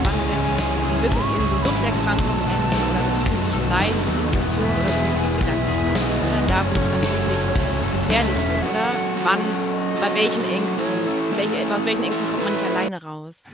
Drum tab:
CC |x---------------|----------------|----------------|----------------|
HH |----o---o---o---|o---o---o---o---|o---o---o---o---|o---o---o---o---|
SD |---oo-------o---|----o--o----o---|---oo-------o---|---oo-------o---|
BD |o-------o-------|o-------o-------|o-------o-------|o-o-----o-------|

CC |----------------|----------------|
HH |----------------|----------------|
SD |----------------|----------------|
BD |----------------|----------------|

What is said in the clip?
behandelt werden, die wirklich in so Suchterkrankungen enden oder mit psychischen Leiden wie Depression oder Suizidgedanken zusammenhängen, oder? Da, wo es dann wirklich gefährlich wird, oder? Wann, bei welchen Ängsten, welche, aus welchen Ängsten kommt man nicht alleine raus?